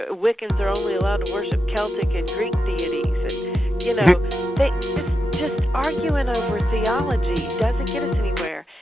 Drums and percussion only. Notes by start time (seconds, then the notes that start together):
0.50 kick
0.75 open hi-hat
1.01 kick
1.26 open hi-hat
1.52 kick
1.77 open hi-hat
2.02 kick
2.28 open hi-hat
2.53 kick
2.79 open hi-hat
3.04 kick
3.30 open hi-hat
3.55 kick
3.80 open hi-hat
4.06 kick
4.31 open hi-hat
4.57 kick
4.82 open hi-hat
4.96 low conga
5.07 kick
5.33 open hi-hat, low conga
5.58 kick
5.84 open hi-hat
5.98 high conga
6.09 kick
6.35 open hi-hat
6.48 low conga
6.60 kick
6.85 open hi-hat
6.99 low conga
7.11 kick
7.36 open hi-hat, low conga
7.50 open hi-hat
7.62 kick
7.87 open hi-hat
8.12 kick
8.38 clap, open hi-hat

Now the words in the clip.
Wiccans are only allowed to worship Celtic and Greek deities and You know, they just just arguing over theology doesn't get us anywhere,